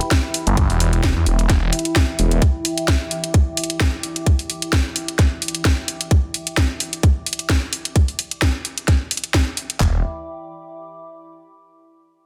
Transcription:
Already playing: E4 E5 G5 B5
0.01 closed hi-hat
0.11 kick, snare, closed hi-hat
0.34 open hi-hat
0.47 G1, closed hi-hat
0.57 kick, closed hi-hat
0.70 E1, open hi-hat
0.80 open hi-hat
0.93 closed hi-hat
1.03 kick, snare, closed hi-hat
1.16 E2
1.26 E1, open hi-hat
1.39 closed hi-hat
1.50 E1, kick, snare, closed hi-hat
1.73 open hi-hat
1.79 closed hi-hat
1.85 closed hi-hat
1.96 kick, snare, closed hi-hat
2.19 E1, open hi-hat
2.31 closed hi-hat
2.42 D6, kick, closed hi-hat
2.65 open hi-hat
2.78 closed hi-hat
2.88 kick, snare, closed hi-hat
3.11 open hi-hat
3.24 closed hi-hat
3.34 kick, closed hi-hat
3.57 open hi-hat
3.64 closed hi-hat
3.70 closed hi-hat
3.80 kick, snare, closed hi-hat
4.03 open hi-hat
4.16 closed hi-hat
4.26 kick, closed hi-hat
4.39 open hi-hat
4.50 open hi-hat
4.62 closed hi-hat
4.73 kick, snare, closed hi-hat
4.96 open hi-hat
5.08 closed hi-hat
5.19 kick, snare, closed hi-hat
5.42 open hi-hat
5.48 closed hi-hat
5.55 closed hi-hat
5.65 kick, snare, closed hi-hat
5.88 open hi-hat
6.01 closed hi-hat
6.11 kick, closed hi-hat
6.34 open hi-hat
6.47 closed hi-hat
6.57 kick, snare, closed hi-hat
6.80 open hi-hat
6.93 closed hi-hat
7.03 kick, closed hi-hat
7.26 open hi-hat
7.33 closed hi-hat
7.39 closed hi-hat
7.49 kick, snare, closed hi-hat
7.73 open hi-hat
7.85 closed hi-hat
7.96 kick, closed hi-hat
8.08 open hi-hat
8.19 open hi-hat
8.31 closed hi-hat
8.42 kick, snare, closed hi-hat
8.65 open hi-hat
8.78 closed hi-hat
8.88 kick, snare, closed hi-hat
9.11 open hi-hat
9.17 closed hi-hat
9.24 closed hi-hat
9.34 kick, snare, closed hi-hat
9.57 open hi-hat
9.70 closed hi-hat
9.80 E1, kick, clap, floor tom

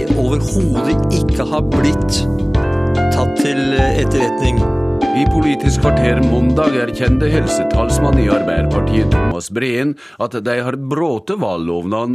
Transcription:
Already playing: D3 A3 B3 D4 E4 G4 B4 E5
0.07 A1, finger snap, snare, closed hi-hat
0.47 G1, closed hi-hat
0.74 A3 D4 E4 G4 A4, snare
0.89 G1, closed hi-hat
1.29 kick, closed hi-hat
1.59 F#1
1.72 E1 E3 G3 D4 E4 F#4 A4, finger snap, snare, closed hi-hat
1.81 B4
2.00 G1
2.13 E1, closed hi-hat
2.39 F#1, closed hi-hat
2.54 F1 A3 D4 F4 G4 B4, kick, closed hi-hat
2.63 C5
2.95 F5, closed hi-hat
3.36 finger snap, snare, closed hi-hat
3.64 muted fretless electric bass stroke
3.77 G1 G5, kick, closed hi-hat
4.03 A3 D4 F4 G4 C5
4.18 A5, closed hi-hat
4.45 kick
4.58 F1 A3 D4 F4, kick, closed hi-hat
4.62 G4 A4
5.01 G5, finger snap, muted fretless electric bass stroke, snare, closed hi-hat
5.26 G1, kick
5.42 closed hi-hat
5.66 C2, kick, closed hi-hat
5.70 snare
5.82 D2 A3 D4 E4 F#4 C5 E5, kick, closed hi-hat
6.23 snare, closed hi-hat
6.49 closed hi-hat
6.64 D5, finger snap, snare, closed hi-hat
6.92 muted fretless electric bass stroke
7.05 A1, kick, closed hi-hat
7.31 A3 D4 E4 F#4, closed hi-hat
7.35 B4
7.47 E5, closed hi-hat
7.74 kick
7.89 C2 A3 D4 E4 F#4 B4, closed hi-hat
7.98 C5
8.13 kick, closed hi-hat
8.31 E5, finger snap, snare, closed hi-hat
8.57 D2
8.71 F#1 A3 D4 E4 F#4 D5, closed hi-hat
8.96 snare, closed hi-hat
9.11 G1 D3 G3 A3 B3 D4 F#4 G4 B4, kick, closed hi-hat

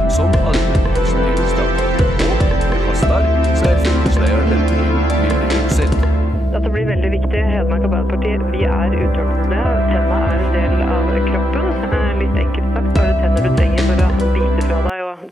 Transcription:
Already playing: F1 F3 C4 E4 G4 A4 B4 E5
0.13 F2, closed hi-hat
0.33 F1 C5, kick, cross-stick, closed hi-hat
0.54 snare, closed hi-hat
0.75 F1, kick, closed hi-hat
0.85 cross-stick
0.95 B4, closed hi-hat
1.16 B4
1.37 closed hi-hat
1.78 C5, closed hi-hat
1.99 F1 B4, kick, closed hi-hat
2.20 C5, snare, closed hi-hat
2.30 A1
2.40 F1 D5, kick, closed hi-hat
2.51 cross-stick
2.61 closed hi-hat
2.72 cross-stick
3.02 D2 D3 A3 E4 F4 E5, kick, closed hi-hat
3.44 closed hi-hat
3.64 D2 D5, kick, cross-stick, closed hi-hat
3.85 snare, closed hi-hat
4.06 D2, kick, closed hi-hat
4.17 cross-stick
4.27 C5, closed hi-hat
4.47 C5
4.68 closed hi-hat
5.10 D5, closed hi-hat
5.30 C2 C5, cross-stick, closed hi-hat
5.51 snare, closed hi-hat
5.71 D2, kick, closed hi-hat
5.77 closed hi-hat
5.82 cross-stick, closed hi-hat
5.87 closed hi-hat
5.92 D2, kick, closed hi-hat
6.03 cross-stick
6.33 C2 G3 C4 D4 E4 E5
6.75 C3
6.95 C2 C5
7.37 C2
7.59 B4
7.78 B4
8.40 C5
8.61 C2 B4
8.82 C5
8.92 E2
9.03 C2 D5
9.65 C2 E5
10.26 C2 C5
10.68 C2
10.89 B4
11.09 B4
11.61 B1
11.71 C5
11.92 C2 B4
12.34 C2
12.95 C2 G3 C4 D4 E4 E5, kick, closed hi-hat
13.37 C3, closed hi-hat
13.57 C2 C5, kick, cross-stick, closed hi-hat
13.78 snare, closed hi-hat
13.99 C2, kick, closed hi-hat
14.10 cross-stick
14.20 B4, closed hi-hat
14.40 B4
14.61 closed hi-hat

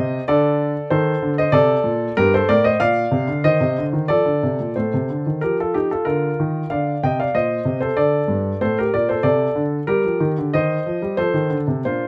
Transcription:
Already playing: C3 C5 D#5
0.28 D3 A4 D5
0.90 D#3 A4 C5
1.22 D3
1.38 C5 D#5
1.52 C3 A4 D5
1.84 A#2
2.17 G2 G4 A#4
2.34 A4 C5
2.49 A2 A#4 D5
2.64 C5 D#5
2.80 A#2 D5 F5
3.11 C3
3.28 D3
3.44 D#3 C5 D#5
3.61 C3
3.78 D3
3.93 D#3
4.08 F3 A4 D5
4.25 D3
4.43 C3
4.60 A#2
4.76 A2 A4 C5
4.94 C3
5.10 D3
5.26 D#3
5.41 F3 G4 A#4
5.60 F4 A4
5.74 D#4 G4
5.91 F4 A4
6.05 D3 F4 A#4
6.40 D#3
6.70 D3 D5 F5
7.03 C3 D#5 G5
7.20 D5 F5
7.35 A#2 C5 D#5
7.65 C3
7.81 A4 C5
7.96 D3 A4 D5
8.28 G2
8.61 A2 A4 C5
8.79 G4 A#4
8.94 A#2 A#4 D5
9.09 A4 C5
9.23 C3 A4 D5
9.55 D3
9.87 G3 G4 A#4
10.04 F3
10.20 D#3
10.38 D3
10.54 D#3 C5 D#5
10.87 F3
11.02 G3
11.17 F3 A4 C5
11.34 D#3
11.50 D3
11.68 C3
11.85 A#2 A#3 D4 F4 C5

